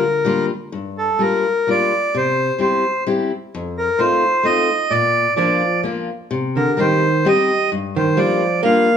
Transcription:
0.00 0.47 D3 medium
0.00 0.46 A#4 medium
0.25 0.50 G3 medium
0.25 0.50 A#3 medium
0.25 0.50 D4 medium
0.25 0.51 F4 medium
0.72 1.08 G2 medium
0.98 1.22 A4 medium
1.19 1.44 G3 soft
1.19 1.45 A#3 soft
1.19 1.45 D4 soft
1.19 1.45 F4 medium
1.19 1.70 A#4 medium
1.67 1.91 G3 soft
1.67 1.92 A#3 soft
1.67 1.92 D4 soft
1.67 1.92 F4 soft
1.67 2.17 D5 medium
2.14 2.49 C3 medium
2.14 2.60 C5 medium
2.58 2.83 G3 soft
2.58 2.84 C4 soft
2.58 2.84 E4 soft
2.58 2.84 G4 medium
2.58 3.04 C5 medium
3.06 3.30 G3 medium
3.06 3.31 C4 soft
3.06 3.31 E4 soft
3.06 3.31 G4 medium
3.55 3.88 F2 medium
3.78 4.00 A#4 medium
3.99 4.22 A3 soft
3.99 4.23 C4 soft
3.99 4.23 D#4 soft
3.99 4.23 F4 medium
3.99 4.46 C5 medium
4.43 4.68 A3 soft
4.43 4.68 C4 soft
4.43 4.69 D#4 medium
4.43 4.69 F4 soft
4.43 4.93 D#5 medium
4.90 5.26 A#2 medium
4.90 5.34 D5 medium
5.36 5.61 F3 soft
5.36 5.82 F3 medium
5.36 5.61 A#3 soft
5.36 5.62 D4 soft
5.36 5.62 F4 medium
5.36 5.81 D5 medium
5.83 6.08 F3 soft
5.83 6.09 A#3 soft
5.83 6.09 D4 soft
5.83 6.09 F4 medium
6.31 6.67 C3 medium
6.56 6.78 D3 medium
6.56 6.80 A#4 medium
6.77 7.23 D#3 medium
6.77 7.02 G3 soft
6.77 7.03 C4 soft
6.77 7.03 D#4 soft
6.77 7.03 G4 medium
6.77 7.28 C5 medium
7.25 7.49 G3 soft
7.25 7.69 G3 medium
7.25 7.50 C4 soft
7.25 7.50 D#4 soft
7.25 7.50 G4 medium
7.25 7.70 D#5 medium
7.72 8.07 G2 medium
7.96 8.17 D#3 medium
7.96 8.20 C5 medium
8.17 8.60 F3 medium
8.17 8.41 G3 medium
8.17 8.42 A#3 medium
8.17 8.42 D4 soft
8.17 8.42 F4 medium
8.17 8.61 D5 medium
8.63 8.87 G3 medium
8.63 8.96 A#3 medium
8.63 8.88 A#3 medium
8.63 8.88 D4 soft
8.63 8.88 F4 medium
8.63 8.96 F5 medium

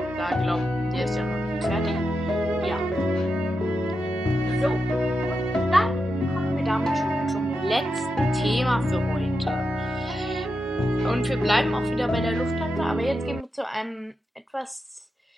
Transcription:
0.00 0.30 B1 soft
0.00 0.34 F#2 soft
0.00 0.31 F#3 medium
0.00 1.65 D#4 medium
0.00 0.35 D#4 medium
0.00 0.35 B4 medium
0.00 0.30 C#5 medium
0.00 0.36 C#5 medium
0.00 0.30 D#5 medium
0.32 1.61 B1 soft
0.32 1.02 B3 medium
0.32 1.59 F#5 medium
0.37 2.96 G#3 medium
0.37 2.96 B4 medium
0.99 1.65 D#4 soft
0.99 1.60 G#4 soft
0.99 1.60 B4 soft
1.64 2.92 E2 soft
1.64 4.25 E3 medium
1.64 1.99 G#4 medium
1.64 2.25 E5 medium
1.97 2.30 E4 medium
2.28 2.64 G#4 medium
2.28 2.92 G#4 soft
2.28 2.90 D#5 medium
2.33 2.92 B4 soft
2.63 2.94 F#4 medium
2.92 4.24 A3 medium
2.92 3.27 E4 medium
2.92 4.52 C#5 medium
2.92 8.17 C#5 medium
2.98 4.22 F#2 medium
3.27 3.59 D#4 soft
3.60 3.94 E4 soft
3.60 4.21 F#4 soft
3.60 4.21 A4 soft
3.93 4.92 F#4 medium
4.24 5.51 B1 medium
4.24 5.54 B3 medium
4.24 5.55 D#4 medium
4.89 5.25 D#4 medium
4.89 5.52 F#4 soft
4.89 5.52 B4 soft
4.89 5.51 D#5 medium
5.23 5.56 F#4 medium
5.55 8.13 F#2 medium
5.55 8.19 A3 medium
5.55 8.19 C#4 medium
5.55 5.89 E4 medium
5.55 6.83 E5 medium
5.88 6.22 C#4 soft
6.21 8.18 C#3 soft
6.21 6.54 F#4 medium
6.55 6.91 E4 medium
6.86 7.23 D#4 medium
6.86 8.13 A5 medium
7.21 7.55 C#4 medium
7.53 7.87 F#4 medium
7.86 8.18 E4 medium
8.17 10.73 B1 medium
8.17 10.78 F#3 medium
8.17 12.10 D#4 medium
8.17 8.52 D#4 medium
8.17 10.73 C#5 medium
8.17 9.43 G#5 medium
8.50 8.85 B3 soft
8.82 10.77 F#2 soft
8.82 9.18 D#4 soft
9.16 9.49 C#4 medium
9.47 10.13 D#4 medium
9.47 10.08 F#5 medium
10.11 10.46 F#4 medium
10.45 11.44 G#4 medium
10.78 12.06 B1 medium
10.78 13.40 G#3 medium
10.78 13.40 B4 soft
11.41 12.10 D#4 medium
11.41 12.06 D#4 soft
11.41 12.05 G#4 medium
12.09 13.37 E2 soft
12.09 13.40 E3 medium
12.09 12.77 E4 medium
12.09 13.37 E5 medium
12.76 13.10 C#4 medium
12.76 13.37 E4 soft
12.76 13.38 G#4 soft
13.08 13.39 B3 soft

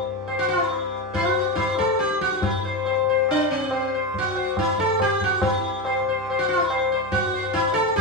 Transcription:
0.00 1.75 C2 soft
0.00 2.43 G2 medium
0.00 0.56 C3 medium
0.28 0.48 C5 soft
0.28 tabla na medium
0.39 0.48 F#4 medium
0.48 0.99 E4 medium
0.48 tabla na medium
0.56 1.15 C3 medium
0.71 tabla na medium
1.14 3.03 C3 medium
1.14 1.55 F#4 medium
1.14 1.34 C5 soft
1.14 tabla tin medium
1.14 tabla ge medium
1.55 1.78 E4 medium
1.55 1.76 C5 soft
1.55 tabla na medium
1.55 tabla ge medium
1.75 4.22 C2 medium
1.75 1.99 A4 medium
1.79 tabla ge soft
1.99 2.21 G4 medium
1.99 tabla te medium
2.11 tabla te medium
2.21 2.42 F#4 medium
2.21 tabla ke medium
2.32 tabla te medium
2.42 4.81 G2 medium
2.42 3.03 E4 medium
2.42 tabla na loud
2.42 tabla ge medium
2.65 2.85 C5 soft
2.86 3.06 C5 soft
2.86 tabla na medium
3.03 3.62 C3 medium
3.09 3.29 C5 soft
3.29 3.50 D4 medium
3.29 tabla na medium
3.51 3.90 C4 medium
3.62 5.41 C3 medium
3.71 3.92 C5 soft
3.71 tabla na medium
3.94 4.14 C5 soft
4.14 tabla tin medium
4.14 tabla ge medium
4.18 6.60 C2 medium
4.18 4.58 F#4 medium
4.35 4.56 C5 soft
4.35 tabla na medium
4.57 4.79 E4 medium
4.57 tabla na medium
4.57 tabla ge medium
4.78 7.20 G2 medium
4.78 5.01 A4 medium
4.78 tabla ge medium
5.00 5.23 G4 medium
5.00 tabla na medium
5.00 tabla ge medium
5.21 5.42 F#4 medium
5.21 tabla ge medium
5.41 6.01 C3 medium
5.41 6.03 E4 medium
5.41 tabla na loud
5.41 tabla ge medium
5.85 6.06 C5 soft
5.85 tabla na medium
6.01 7.81 C3 medium
6.09 6.28 C5 soft
6.27 6.49 C5 soft
6.27 tabla na medium
6.39 6.48 F#4 medium
6.49 6.98 E4 medium
6.61 8.01 C2 medium
6.70 6.90 C5 soft
6.70 tabla na medium
6.92 7.12 C5 soft
7.12 7.53 F#4 medium
7.12 tabla tin medium
7.12 tabla ge medium
7.20 8.01 G2 medium
7.34 7.54 C5 soft
7.53 7.73 E4 medium
7.53 tabla na medium
7.53 tabla ge medium
7.74 7.96 A4 medium
7.74 tabla te medium
7.81 8.01 C3 medium
7.96 8.01 G4 medium
7.96 tabla na medium
7.96 tabla ge medium

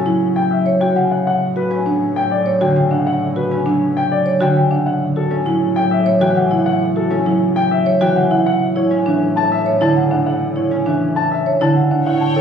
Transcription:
0.00 1.10 A2 medium
0.00 0.95 C#3 medium
0.00 1.28 C#4 medium
0.06 1.85 F#3 medium
0.06 0.26 E4 medium
0.36 0.56 G5 medium
0.51 0.71 E5 medium
0.66 0.86 C#5 medium
0.81 1.01 F#4 medium
0.81 1.00 G5 medium
0.96 1.28 C#3 medium
0.96 1.15 F#5 medium
1.11 1.25 F#5 medium
1.26 4.70 A2 medium
1.26 1.46 F#5 medium
1.56 1.76 F#4 medium
1.56 1.76 B4 medium
1.70 3.50 C#4 medium
1.86 3.65 F#3 medium
1.86 2.06 D4 medium
2.16 2.36 G5 medium
2.31 2.51 D5 medium
2.46 2.65 C#5 medium
2.61 4.40 D3 medium
2.61 2.81 F#4 medium
2.61 2.81 G5 medium
2.76 4.55 C#3 medium
2.76 2.96 G5 medium
2.91 3.11 D4 medium
2.91 3.05 F#5 medium
3.07 3.26 F#5 medium
3.36 3.56 F#4 medium
3.36 3.56 B4 medium
3.51 5.29 C#4 medium
3.66 4.89 F#3 medium
3.66 3.86 D4 medium
3.97 4.16 G5 medium
4.12 4.31 D5 medium
4.26 4.45 C#5 medium
4.41 4.89 D3 medium
4.41 4.60 F#4 medium
4.41 4.61 G5 medium
4.56 4.88 C#3 medium
4.56 4.76 G5 medium
4.71 4.91 D4 medium
4.71 4.85 F#5 medium
4.86 8.30 A2 medium
4.86 5.06 F#5 medium
5.16 5.36 F#4 medium
5.16 5.36 A4 medium
5.31 7.09 C#4 medium
5.46 7.25 F#3 medium
5.46 5.66 E4 medium
5.76 5.96 G5 medium
5.91 6.11 E5 medium
6.06 6.26 C#5 medium
6.21 8.00 E3 medium
6.21 6.41 F#4 medium
6.21 6.40 G5 medium
6.36 8.15 C#3 medium
6.36 6.56 F#5 medium
6.51 6.71 E4 medium
6.51 6.64 F#5 medium
6.66 6.86 F#5 medium
6.96 7.16 F#4 medium
6.96 7.16 A4 medium
7.10 8.89 C#4 medium
7.26 11.16 F#3 medium
7.26 7.46 E4 medium
7.56 7.76 G5 medium
7.71 7.91 E5 medium
7.86 8.06 C#5 medium
8.01 8.48 E3 medium
8.01 8.21 F#4 medium
8.01 8.21 G5 medium
8.16 8.48 C#3 medium
8.16 8.36 F#5 medium
8.31 8.51 E4 medium
8.31 8.45 F#5 medium
8.46 11.90 A2 medium
8.46 8.66 F#5 medium
8.76 8.96 E4 medium
8.76 8.96 C#5 medium
8.91 10.70 C#4 medium
9.06 10.85 E3 medium
9.06 9.26 D4 medium
9.36 9.56 A5 medium
9.52 9.71 E5 medium
9.66 9.86 C#5 medium
9.81 11.60 D3 medium
9.81 10.01 E4 medium
9.81 10.01 A5 medium
9.96 11.75 C#3 medium
9.96 10.15 F#5 medium
10.11 10.31 D4 medium
10.11 10.25 F#5 medium
10.26 10.46 F#5 medium
10.56 10.76 E4 medium
10.56 10.76 C#5 medium
10.71 12.40 C#4 medium
10.86 12.08 E3 medium
10.86 11.06 D4 medium
11.16 11.36 A5 medium
11.31 11.51 E5 medium
11.46 11.66 C#5 medium
11.61 12.08 D3 medium
11.61 11.81 E4 medium
11.61 11.81 A5 medium
11.76 12.08 C#3 medium
11.76 11.96 F#5 medium
11.91 12.11 D4 medium
11.91 12.05 F#5 medium
12.06 12.40 A2 medium
12.06 12.26 E4 medium
12.06 12.40 C#5 medium
12.06 12.26 F#5 medium
12.06 12.40 G5 medium
12.21 12.40 A5 medium
12.36 12.40 A4 medium
12.36 12.40 C#5 medium

